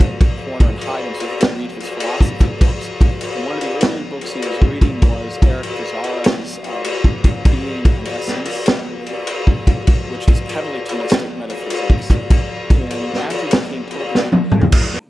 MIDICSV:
0, 0, Header, 1, 2, 480
1, 0, Start_track
1, 0, Tempo, 605449
1, 162, Time_signature, 4, 2, 24, 8
1, 11886, End_track
2, 0, Start_track
2, 0, Title_t, "Drums"
2, 1, Note_on_c, 9, 36, 81
2, 3, Note_on_c, 9, 49, 50
2, 80, Note_off_c, 9, 36, 0
2, 82, Note_off_c, 9, 49, 0
2, 164, Note_on_c, 9, 36, 114
2, 164, Note_on_c, 9, 49, 72
2, 243, Note_off_c, 9, 36, 0
2, 244, Note_off_c, 9, 49, 0
2, 477, Note_on_c, 9, 36, 90
2, 478, Note_on_c, 9, 49, 55
2, 556, Note_off_c, 9, 36, 0
2, 557, Note_off_c, 9, 49, 0
2, 645, Note_on_c, 9, 49, 69
2, 724, Note_off_c, 9, 49, 0
2, 952, Note_on_c, 9, 49, 54
2, 1032, Note_off_c, 9, 49, 0
2, 1114, Note_on_c, 9, 49, 80
2, 1132, Note_on_c, 9, 38, 109
2, 1194, Note_off_c, 9, 49, 0
2, 1211, Note_off_c, 9, 38, 0
2, 1430, Note_on_c, 9, 49, 59
2, 1509, Note_off_c, 9, 49, 0
2, 1587, Note_on_c, 9, 49, 78
2, 1666, Note_off_c, 9, 49, 0
2, 1748, Note_on_c, 9, 36, 77
2, 1827, Note_off_c, 9, 36, 0
2, 1906, Note_on_c, 9, 36, 82
2, 1908, Note_on_c, 9, 49, 58
2, 1985, Note_off_c, 9, 36, 0
2, 1987, Note_off_c, 9, 49, 0
2, 2069, Note_on_c, 9, 36, 111
2, 2071, Note_on_c, 9, 49, 83
2, 2149, Note_off_c, 9, 36, 0
2, 2150, Note_off_c, 9, 49, 0
2, 2383, Note_on_c, 9, 36, 86
2, 2387, Note_on_c, 9, 49, 62
2, 2463, Note_off_c, 9, 36, 0
2, 2466, Note_off_c, 9, 49, 0
2, 2543, Note_on_c, 9, 49, 76
2, 2622, Note_off_c, 9, 49, 0
2, 2861, Note_on_c, 9, 49, 53
2, 2941, Note_off_c, 9, 49, 0
2, 3018, Note_on_c, 9, 49, 74
2, 3036, Note_on_c, 9, 38, 105
2, 3097, Note_off_c, 9, 49, 0
2, 3115, Note_off_c, 9, 38, 0
2, 3339, Note_on_c, 9, 49, 57
2, 3418, Note_off_c, 9, 49, 0
2, 3506, Note_on_c, 9, 49, 70
2, 3586, Note_off_c, 9, 49, 0
2, 3660, Note_on_c, 9, 36, 79
2, 3739, Note_off_c, 9, 36, 0
2, 3816, Note_on_c, 9, 36, 81
2, 3817, Note_on_c, 9, 49, 52
2, 3896, Note_off_c, 9, 36, 0
2, 3897, Note_off_c, 9, 49, 0
2, 3978, Note_on_c, 9, 49, 70
2, 3981, Note_on_c, 9, 36, 110
2, 4058, Note_off_c, 9, 49, 0
2, 4061, Note_off_c, 9, 36, 0
2, 4298, Note_on_c, 9, 36, 92
2, 4299, Note_on_c, 9, 49, 57
2, 4377, Note_off_c, 9, 36, 0
2, 4378, Note_off_c, 9, 49, 0
2, 4464, Note_on_c, 9, 49, 68
2, 4544, Note_off_c, 9, 49, 0
2, 4786, Note_on_c, 9, 49, 50
2, 4865, Note_off_c, 9, 49, 0
2, 4947, Note_on_c, 9, 49, 68
2, 4965, Note_on_c, 9, 38, 114
2, 5027, Note_off_c, 9, 49, 0
2, 5044, Note_off_c, 9, 38, 0
2, 5265, Note_on_c, 9, 49, 54
2, 5344, Note_off_c, 9, 49, 0
2, 5426, Note_on_c, 9, 49, 72
2, 5506, Note_off_c, 9, 49, 0
2, 5584, Note_on_c, 9, 36, 79
2, 5663, Note_off_c, 9, 36, 0
2, 5739, Note_on_c, 9, 49, 57
2, 5741, Note_on_c, 9, 36, 80
2, 5818, Note_off_c, 9, 49, 0
2, 5821, Note_off_c, 9, 36, 0
2, 5908, Note_on_c, 9, 36, 110
2, 5908, Note_on_c, 9, 49, 82
2, 5987, Note_off_c, 9, 49, 0
2, 5988, Note_off_c, 9, 36, 0
2, 6224, Note_on_c, 9, 36, 91
2, 6225, Note_on_c, 9, 49, 64
2, 6303, Note_off_c, 9, 36, 0
2, 6304, Note_off_c, 9, 49, 0
2, 6385, Note_on_c, 9, 49, 78
2, 6465, Note_off_c, 9, 49, 0
2, 6561, Note_on_c, 9, 38, 34
2, 6641, Note_off_c, 9, 38, 0
2, 6702, Note_on_c, 9, 49, 54
2, 6781, Note_off_c, 9, 49, 0
2, 6864, Note_on_c, 9, 49, 73
2, 6881, Note_on_c, 9, 38, 116
2, 6943, Note_off_c, 9, 49, 0
2, 6960, Note_off_c, 9, 38, 0
2, 7186, Note_on_c, 9, 49, 56
2, 7266, Note_off_c, 9, 49, 0
2, 7348, Note_on_c, 9, 49, 68
2, 7428, Note_off_c, 9, 49, 0
2, 7509, Note_on_c, 9, 36, 83
2, 7588, Note_off_c, 9, 36, 0
2, 7666, Note_on_c, 9, 36, 84
2, 7666, Note_on_c, 9, 49, 58
2, 7746, Note_off_c, 9, 36, 0
2, 7746, Note_off_c, 9, 49, 0
2, 7825, Note_on_c, 9, 49, 73
2, 7830, Note_on_c, 9, 36, 114
2, 7904, Note_off_c, 9, 49, 0
2, 7909, Note_off_c, 9, 36, 0
2, 8147, Note_on_c, 9, 36, 92
2, 8149, Note_on_c, 9, 49, 59
2, 8227, Note_off_c, 9, 36, 0
2, 8228, Note_off_c, 9, 49, 0
2, 8318, Note_on_c, 9, 49, 67
2, 8397, Note_off_c, 9, 49, 0
2, 8633, Note_on_c, 9, 49, 53
2, 8713, Note_off_c, 9, 49, 0
2, 8797, Note_on_c, 9, 49, 69
2, 8815, Note_on_c, 9, 38, 109
2, 8877, Note_off_c, 9, 49, 0
2, 8894, Note_off_c, 9, 38, 0
2, 9115, Note_on_c, 9, 49, 57
2, 9194, Note_off_c, 9, 49, 0
2, 9277, Note_on_c, 9, 49, 70
2, 9356, Note_off_c, 9, 49, 0
2, 9432, Note_on_c, 9, 36, 76
2, 9511, Note_off_c, 9, 36, 0
2, 9592, Note_on_c, 9, 36, 79
2, 9595, Note_on_c, 9, 49, 53
2, 9671, Note_off_c, 9, 36, 0
2, 9675, Note_off_c, 9, 49, 0
2, 9755, Note_on_c, 9, 36, 106
2, 9755, Note_on_c, 9, 49, 77
2, 9834, Note_off_c, 9, 36, 0
2, 9834, Note_off_c, 9, 49, 0
2, 10070, Note_on_c, 9, 36, 94
2, 10070, Note_on_c, 9, 49, 57
2, 10150, Note_off_c, 9, 36, 0
2, 10150, Note_off_c, 9, 49, 0
2, 10231, Note_on_c, 9, 49, 73
2, 10310, Note_off_c, 9, 49, 0
2, 10412, Note_on_c, 9, 38, 31
2, 10492, Note_off_c, 9, 38, 0
2, 10544, Note_on_c, 9, 49, 58
2, 10624, Note_off_c, 9, 49, 0
2, 10710, Note_on_c, 9, 49, 81
2, 10727, Note_on_c, 9, 38, 111
2, 10789, Note_off_c, 9, 49, 0
2, 10807, Note_off_c, 9, 38, 0
2, 11025, Note_on_c, 9, 49, 60
2, 11105, Note_off_c, 9, 49, 0
2, 11219, Note_on_c, 9, 38, 57
2, 11298, Note_off_c, 9, 38, 0
2, 11354, Note_on_c, 9, 48, 62
2, 11433, Note_off_c, 9, 48, 0
2, 11508, Note_on_c, 9, 45, 86
2, 11586, Note_on_c, 9, 43, 90
2, 11588, Note_off_c, 9, 45, 0
2, 11666, Note_off_c, 9, 43, 0
2, 11672, Note_on_c, 9, 49, 84
2, 11672, Note_on_c, 9, 57, 125
2, 11675, Note_on_c, 9, 36, 121
2, 11751, Note_off_c, 9, 49, 0
2, 11751, Note_off_c, 9, 57, 0
2, 11754, Note_off_c, 9, 36, 0
2, 11844, Note_on_c, 9, 38, 36
2, 11886, Note_off_c, 9, 38, 0
2, 11886, End_track
0, 0, End_of_file